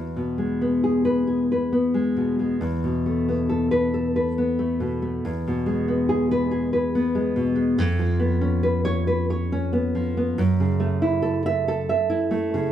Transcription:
nylon-string guitar
Already playing: E2
0.16 B2
0.38 G#3
0.61 B3
0.84 G#4
1.05 B4
1.27 G#4
1.52 B4
1.73 B3
1.94 G#3
2.17 B2
2.39 G#3
2.61 E2
2.84 B2
3.06 A3
3.29 B3
3.49 A4
3.71 B4
3.94 A4
4.16 B4
4.38 B3
4.59 A3
4.80 B2
5.02 A3
5.25 E2
5.48 B2
5.66 G#3
5.88 B3
6.09 G#4
6.31 B4
6.51 G#4
6.73 B4
6.95 B3
7.15 G#3
7.36 B2
7.56 G#3
7.78 F2
7.99 F3
8.19 B3
8.41 C#4
8.63 B4
8.85 C#5
9.07 B4
9.30 C#5
9.52 C#4
9.73 B3
9.95 F3
10.17 B3
10.38 F#2
10.60 C#3
10.80 A3
11.02 E4
11.22 A4
11.46 E5
11.68 A4
11.89 E5
12.10 E4
12.31 A3
12.54 C#3

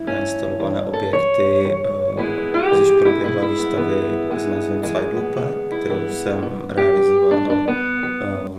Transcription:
steel-string acoustic guitar
Already playing: E4
0.07 A2 C#4
0.60 E3
0.93 A4
1.13 E3 C#5
1.65 E3
2.17 E2 G#3 B3 E4
2.54 G4
2.72 E3 G#3
3.05 G#3 E4
3.24 B2 E4
3.42 E4
3.59 B3
3.77 E3 B3
4.30 E2 G#3 B3
4.83 E3 G#3
5.16 B3
5.37 B2
5.71 E4
5.90 E3 B3
6.43 B2
6.77 G4
6.96 F#3
7.31 D4
7.50 F#2 D4
7.68 B3
8.03 F#3

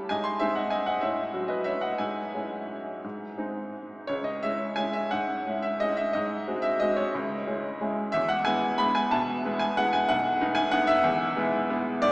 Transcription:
upright piano
Already playing: A2 G3 C#4 G4 C#5 A5
0.09 G#2 D#5 G#5
0.24 G#5 C6
0.39 G#3 C4 D#4 C5 E5
0.55 D#5 F#5
0.70 D#5 G#5
0.86 D#5 F#5
1.01 A2 C#5 E5
1.34 F#3 C#4 F#4
1.48 B4 D#5
1.64 C#5 E5
1.81 D#5 F#5
1.98 G#2 E5 G#5
2.35 G#3 C#4 E4
3.04 G#2
3.38 G#3 C4 D#4
4.07 C#2 C#5
4.24 D#5
4.43 G#3 C#4 E4 E5
4.76 G#3 C#4 E4 G#5
4.93 E5
5.11 G#2 F#5
5.46 G#3 C#4 E4
5.62 E5
5.80 G#3 C#4 E4 D#5
5.97 E5
6.13 G#2 D#5
6.48 G#3 C4 F#4
6.62 E5
6.80 G#3 C4 F#4 D#5
6.96 C#5
7.15 C#2
7.47 G#3 C#4 E4
7.81 G#3 C#4 E4
8.12 E2 E5
8.29 F#5
8.45 G#3 B3 E4 G#5
8.78 G#3 B3 E4 B5
8.95 G#5
9.11 B2 A5
9.45 G#3 B3 E4
9.59 G#5
9.77 G#3 B3 E4 F#5
9.93 G#5
10.09 B1 F#5
10.40 A3 B3 D#4
10.55 G#5
10.71 A3 B3 D#4 F#5
10.87 E5
11.04 E2
11.37 G#3 B3 E4
11.70 G#3 B3 E4
12.02 G#2 D5

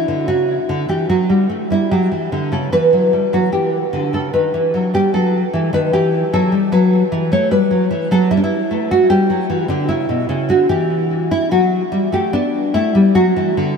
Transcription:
nylon-string guitar
Already playing: E4
0.08 D3
0.28 C#3 F#4
0.69 D3
0.89 E3 G4
1.09 F#3 F#4
1.30 G3
1.49 A3
1.70 G3 E4
1.91 F#3 G4
2.12 E3
2.32 D3
2.52 C#3 A4
2.72 E3 E4 B4
2.93 F#3
3.13 G3
3.33 F#3 F#4
3.52 E3 G4
3.93 D3
4.13 C#3 A4
4.33 D#3 B4
4.54 E3
4.74 F#3
4.94 G3 G4
5.14 F#3 A4
5.53 E3
5.73 D#3 B4
5.93 E3 E4 G4
6.33 F#3 A4
6.52 G3
6.72 F#3 B4
7.12 E3
7.32 A3 C#5
7.51 G3 B4
7.71 F#3
7.91 E3
8.11 F#3 A4
8.31 G3 E4
8.37 D4
8.44 E4
8.71 A3
8.91 F#4
9.10 G3 G4
9.30 F#3
9.50 E3
9.68 D3 D4
9.89 C#3 E4
10.09 B2
10.29 C#3
10.49 D3 F#4
10.69 E3 G4
11.31 E4
11.51 F#3 F#4
11.92 G3
12.12 A3 G4
12.33 B3 D4
12.74 A3 E4
12.95 G3
13.15 F#3 F#4
13.36 E3
13.57 D3

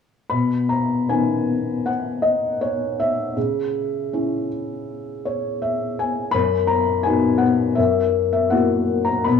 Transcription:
felt piano
0.29 B2 B5
0.69 A#5
1.09 D#3 B3 C#4 G#5
1.86 F#5
2.22 D#5
2.62 C#5
3.00 E5
3.37 C#3
4.13 C#4 E4
5.25 C#5
5.62 E5
5.99 G#5
6.31 F#2 B5
6.67 A#5
7.03 B3 D#4 F#4 G#5
7.38 F#5
7.75 F#2 E5
8.33 E5
8.50 A#3 E4 F#4 F#5
9.05 A#5
9.24 B2 B5

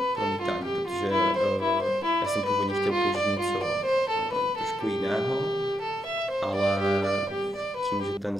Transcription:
violin
Already playing: B4
0.18 A4
0.41 F4
0.64 G4
0.87 F4
1.12 E4
1.37 C5
1.62 E4
1.82 C5
2.04 E4
2.27 D5
2.46 B4
2.71 G4
2.92 F4
3.17 D5
3.39 F4
3.63 D5
3.85 C5
4.09 A4
4.33 B4
4.57 A4
4.82 G4
5.81 A4
6.06 E5
6.31 C5
6.55 D5
6.80 G4
7.05 D5
7.30 G4
7.56 D5
7.77 B4
8.02 G4

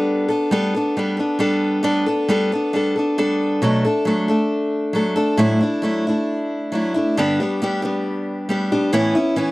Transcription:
steel-string acoustic guitar
Already playing: G3 B3 D4 A4
0.28 B3 D4 A4
0.51 G3 B3 D4 A4
0.75 B3 D4 A4
0.97 G3 B3 D4 A4
1.17 B3 D4 A4
1.39 G3 B3 D4 A4
1.83 G3 B3 D4 A4
2.06 B3 D4 A4
2.28 G3 B3 D4 A4
2.52 B3 D4 A4
2.73 G3 B3 D4 A4
2.96 B3 D4 A4
3.18 G3 B3 D4 A4
3.62 B2 F#3 A3 D4 A4
3.85 A3 D4 A4
4.05 F#3 A3 D4 A4
4.28 A3 D4 A4
4.93 F#3 A3 D4 A4
5.16 A3 D4 A4
5.37 A2 F#3 A3 D4 E4
5.61 A3 D4 E4
5.82 F#3 A3 D4 E4
6.07 A3 D4 E4
6.72 F#3 A3 D4 E4
6.94 A3 D4 E4
7.17 G2 D3 G3 B3 D4 G4
7.40 G3 B3 D4 G4
7.62 G3 B3 D4 G4
7.82 G3 B3 D4 G4
8.49 G3 B3 D4 G4
8.72 G3 B3 D4 G4
8.93 A2 E3 B3 C#4 E4
9.15 B3 C#4 E4
9.36 E3 B3 C#4 E4

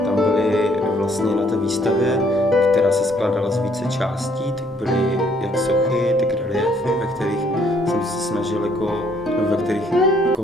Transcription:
steel-string acoustic guitar
Already playing: G2 B3 D4 D5
0.17 A4
0.52 A4
0.81 G2 G4
1.19 E4
1.51 D4
1.82 G2 G4
2.20 D5
2.52 B4
2.84 G2
3.17 A2
3.51 B2
3.84 C3
4.20 C4
4.86 C3 A#3 G4
5.19 G4 A#4
5.54 E4 C5
5.85 C3
5.90 C5
6.19 C4
6.54 A#4
6.84 C3 A#4
7.19 D3 G4
7.54 E3 F4
7.87 F3
8.88 F3 A4
9.26 D#4
9.58 F4
9.91 F3 G4
10.25 C4

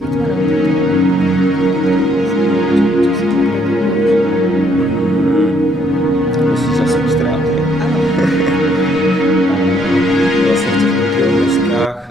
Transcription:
ambient pad
Already playing: F#3 C#4 D#4 A#4
1.11 G#3 C#4 F4
3.06 F#3 D#4
5.01 D#3 B3 C#4 A#4
6.96 F#3 D#4
8.91 G#3 F4 A#4
10.86 F#3 D#4

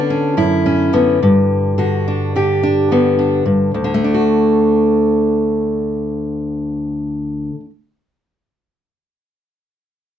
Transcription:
steel-string acoustic guitar
Already playing: D3 B3 D4
0.10 C#4
0.37 F#2 E4
0.66 C#4
0.93 D3 B3
1.23 G2
1.78 D3 F#4
2.08 D4
2.36 D3 G4
2.63 D4
2.92 D3 B3
3.19 D4
3.46 G2
3.74 D2
3.84 D3
3.94 A3
4.04 D4
4.14 F#4

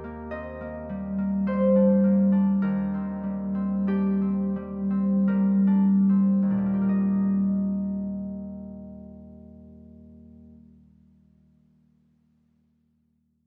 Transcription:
harp
Already playing: D#2 G4 A#4
0.04 A#3
0.31 C4 D#5
0.61 A#3
0.89 G3
1.18 A#3
1.47 G3 C5
1.76 D4
2.04 A#3
2.32 D4
2.62 D#2 A#4
2.94 C4
3.23 G3
3.55 C4
3.87 D4 G4
4.21 C4
4.56 G3
4.90 C4
5.28 G3 A#4
5.67 D4
6.09 C4
6.42 D#2
6.50 A#2 D4
6.58 G3
6.66 A#3
6.73 G4
6.81 A#4
6.89 D#5

